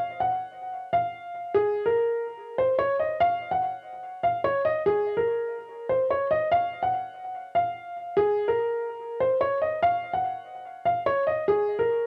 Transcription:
0, 0, Header, 1, 2, 480
1, 0, Start_track
1, 0, Key_signature, -5, "minor"
1, 0, Tempo, 413793
1, 1796, Time_signature, 4, 2, 24, 8
1, 13991, End_track
2, 0, Start_track
2, 0, Title_t, "Grand piano"
2, 0, Program_c, 0, 0
2, 0, Note_on_c, 0, 77, 94
2, 215, Note_off_c, 0, 77, 0
2, 236, Note_on_c, 0, 78, 77
2, 1030, Note_off_c, 0, 78, 0
2, 1078, Note_on_c, 0, 77, 82
2, 1754, Note_off_c, 0, 77, 0
2, 1792, Note_on_c, 0, 68, 97
2, 2132, Note_off_c, 0, 68, 0
2, 2154, Note_on_c, 0, 70, 82
2, 2949, Note_off_c, 0, 70, 0
2, 2996, Note_on_c, 0, 72, 83
2, 3181, Note_off_c, 0, 72, 0
2, 3231, Note_on_c, 0, 73, 90
2, 3418, Note_off_c, 0, 73, 0
2, 3474, Note_on_c, 0, 75, 72
2, 3660, Note_off_c, 0, 75, 0
2, 3717, Note_on_c, 0, 77, 106
2, 4055, Note_off_c, 0, 77, 0
2, 4076, Note_on_c, 0, 78, 75
2, 4869, Note_off_c, 0, 78, 0
2, 4911, Note_on_c, 0, 77, 80
2, 5098, Note_off_c, 0, 77, 0
2, 5153, Note_on_c, 0, 73, 91
2, 5339, Note_off_c, 0, 73, 0
2, 5393, Note_on_c, 0, 75, 86
2, 5579, Note_off_c, 0, 75, 0
2, 5637, Note_on_c, 0, 68, 103
2, 5975, Note_off_c, 0, 68, 0
2, 5994, Note_on_c, 0, 70, 77
2, 6789, Note_off_c, 0, 70, 0
2, 6836, Note_on_c, 0, 72, 76
2, 7021, Note_off_c, 0, 72, 0
2, 7081, Note_on_c, 0, 73, 77
2, 7264, Note_off_c, 0, 73, 0
2, 7316, Note_on_c, 0, 75, 84
2, 7501, Note_off_c, 0, 75, 0
2, 7557, Note_on_c, 0, 77, 99
2, 7895, Note_off_c, 0, 77, 0
2, 7917, Note_on_c, 0, 78, 77
2, 8710, Note_off_c, 0, 78, 0
2, 8758, Note_on_c, 0, 77, 82
2, 9434, Note_off_c, 0, 77, 0
2, 9473, Note_on_c, 0, 68, 102
2, 9813, Note_off_c, 0, 68, 0
2, 9834, Note_on_c, 0, 70, 82
2, 10629, Note_off_c, 0, 70, 0
2, 10677, Note_on_c, 0, 72, 83
2, 10861, Note_off_c, 0, 72, 0
2, 10913, Note_on_c, 0, 73, 86
2, 11099, Note_off_c, 0, 73, 0
2, 11155, Note_on_c, 0, 75, 73
2, 11340, Note_off_c, 0, 75, 0
2, 11398, Note_on_c, 0, 77, 107
2, 11735, Note_off_c, 0, 77, 0
2, 11756, Note_on_c, 0, 78, 75
2, 12550, Note_off_c, 0, 78, 0
2, 12592, Note_on_c, 0, 77, 80
2, 12778, Note_off_c, 0, 77, 0
2, 12833, Note_on_c, 0, 73, 94
2, 13019, Note_off_c, 0, 73, 0
2, 13071, Note_on_c, 0, 75, 83
2, 13258, Note_off_c, 0, 75, 0
2, 13316, Note_on_c, 0, 68, 99
2, 13655, Note_off_c, 0, 68, 0
2, 13674, Note_on_c, 0, 70, 78
2, 13991, Note_off_c, 0, 70, 0
2, 13991, End_track
0, 0, End_of_file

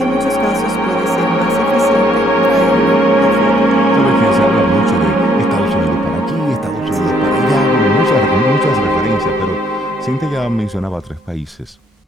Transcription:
0, 0, Header, 1, 3, 480
1, 0, Start_track
1, 0, Key_signature, -4, "major"
1, 0, Tempo, 500000
1, 11556, End_track
2, 0, Start_track
2, 0, Title_t, "Kalimba"
2, 0, Program_c, 0, 108
2, 3565, Note_on_c, 0, 61, 65
2, 3839, Note_on_c, 0, 65, 45
2, 4095, Note_on_c, 0, 67, 49
2, 4451, Note_on_c, 0, 55, 52
2, 5703, Note_off_c, 0, 61, 0
2, 5951, Note_off_c, 0, 65, 0
2, 6189, Note_off_c, 0, 67, 0
2, 6223, Note_on_c, 0, 56, 49
2, 6589, Note_off_c, 0, 55, 0
2, 9573, Note_off_c, 0, 56, 0
2, 11556, End_track
3, 0, Start_track
3, 0, Title_t, "String section"
3, 0, Program_c, 1, 48
3, 0, Note_on_c, 1, 44, 72
3, 0, Note_on_c, 1, 53, 65
3, 0, Note_on_c, 1, 58, 73
3, 0, Note_on_c, 1, 61, 77
3, 0, Note_on_c, 1, 73, 59
3, 0, Note_on_c, 1, 79, 73
3, 211, Note_on_c, 1, 70, 62
3, 1960, Note_off_c, 1, 79, 0
3, 6187, Note_off_c, 1, 58, 0
3, 6192, Note_off_c, 1, 73, 0
3, 6193, Note_off_c, 1, 53, 0
3, 6193, Note_off_c, 1, 70, 0
3, 6195, Note_off_c, 1, 61, 0
3, 6197, Note_on_c, 1, 51, 65
3, 6205, Note_off_c, 1, 44, 0
3, 6363, Note_on_c, 1, 56, 66
3, 6472, Note_on_c, 1, 60, 67
3, 6593, Note_on_c, 1, 67, 63
3, 6746, Note_on_c, 1, 72, 63
3, 9546, Note_off_c, 1, 51, 0
3, 9712, Note_off_c, 1, 56, 0
3, 9821, Note_off_c, 1, 60, 0
3, 9942, Note_off_c, 1, 67, 0
3, 10095, Note_off_c, 1, 72, 0
3, 11556, End_track
0, 0, End_of_file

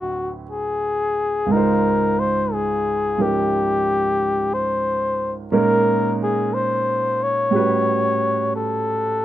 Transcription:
0, 0, Header, 1, 3, 480
1, 0, Start_track
1, 0, Tempo, 1001669
1, 722, Time_signature, 4, 2, 24, 8
1, 4428, End_track
2, 0, Start_track
2, 0, Title_t, "Flugelhorn"
2, 0, Program_c, 0, 56
2, 0, Note_on_c, 0, 66, 78
2, 162, Note_off_c, 0, 66, 0
2, 242, Note_on_c, 0, 68, 69
2, 728, Note_on_c, 0, 70, 69
2, 735, Note_off_c, 0, 68, 0
2, 1052, Note_on_c, 0, 72, 76
2, 1059, Note_off_c, 0, 70, 0
2, 1212, Note_on_c, 0, 68, 72
2, 1219, Note_off_c, 0, 72, 0
2, 1542, Note_on_c, 0, 67, 74
2, 1549, Note_off_c, 0, 68, 0
2, 2173, Note_on_c, 0, 72, 71
2, 2181, Note_off_c, 0, 67, 0
2, 2568, Note_off_c, 0, 72, 0
2, 2646, Note_on_c, 0, 70, 78
2, 2955, Note_off_c, 0, 70, 0
2, 2987, Note_on_c, 0, 68, 69
2, 3133, Note_on_c, 0, 72, 71
2, 3140, Note_off_c, 0, 68, 0
2, 3465, Note_on_c, 0, 73, 81
2, 3472, Note_off_c, 0, 72, 0
2, 4089, Note_off_c, 0, 73, 0
2, 4100, Note_on_c, 0, 69, 72
2, 4428, Note_off_c, 0, 69, 0
2, 4428, End_track
3, 0, Start_track
3, 0, Title_t, "Grand piano"
3, 0, Program_c, 1, 0
3, 0, Control_c, 1, 64, 127
3, 0, Note_on_c, 1, 38, 50
3, 0, Note_on_c, 1, 45, 45
3, 0, Note_on_c, 1, 54, 47
3, 0, Note_on_c, 1, 60, 46
3, 0, Note_on_c, 1, 64, 46
3, 0, Note_on_c, 1, 71, 53
3, 700, Note_on_c, 1, 37, 49
3, 708, Note_on_c, 1, 44, 43
3, 718, Note_off_c, 1, 38, 0
3, 719, Note_on_c, 1, 56, 46
3, 721, Note_off_c, 1, 45, 0
3, 723, Note_off_c, 1, 54, 0
3, 727, Note_off_c, 1, 60, 0
3, 728, Control_c, 1, 64, 0
3, 729, Note_off_c, 1, 64, 0
3, 731, Note_off_c, 1, 71, 0
3, 732, Note_on_c, 1, 63, 46
3, 742, Note_on_c, 1, 65, 42
3, 750, Note_on_c, 1, 72, 53
3, 819, Control_c, 1, 64, 127
3, 1516, Note_off_c, 1, 44, 0
3, 1523, Note_on_c, 1, 44, 36
3, 1526, Note_on_c, 1, 53, 32
3, 1527, Note_off_c, 1, 63, 0
3, 1530, Note_on_c, 1, 61, 34
3, 1534, Note_on_c, 1, 63, 34
3, 1537, Note_on_c, 1, 70, 40
3, 2634, Note_off_c, 1, 37, 0
3, 2638, Note_off_c, 1, 61, 0
3, 2639, Note_off_c, 1, 56, 0
3, 2643, Note_off_c, 1, 63, 0
3, 2644, Note_off_c, 1, 70, 0
3, 2644, Note_on_c, 1, 46, 54
3, 2645, Note_off_c, 1, 44, 0
3, 2645, Note_on_c, 1, 61, 51
3, 2646, Note_off_c, 1, 53, 0
3, 2646, Note_on_c, 1, 56, 55
3, 2650, Note_on_c, 1, 63, 47
3, 2651, Note_on_c, 1, 70, 64
3, 2652, Control_c, 1, 64, 0
3, 2655, Note_off_c, 1, 65, 0
3, 2659, Note_off_c, 1, 72, 0
3, 2745, Control_c, 1, 64, 127
3, 3598, Note_on_c, 1, 45, 55
3, 3604, Note_off_c, 1, 46, 0
3, 3604, Note_off_c, 1, 61, 0
3, 3605, Note_off_c, 1, 56, 0
3, 3605, Note_on_c, 1, 55, 50
3, 3607, Note_off_c, 1, 63, 0
3, 3607, Note_off_c, 1, 70, 0
3, 3611, Control_c, 1, 64, 0
3, 3611, Note_on_c, 1, 61, 49
3, 3618, Note_on_c, 1, 66, 47
3, 3623, Note_on_c, 1, 71, 59
3, 3699, Control_c, 1, 64, 127
3, 4428, Note_off_c, 1, 45, 0
3, 4428, Note_off_c, 1, 55, 0
3, 4428, Note_off_c, 1, 61, 0
3, 4428, Note_off_c, 1, 66, 0
3, 4428, Note_off_c, 1, 71, 0
3, 4428, End_track
0, 0, End_of_file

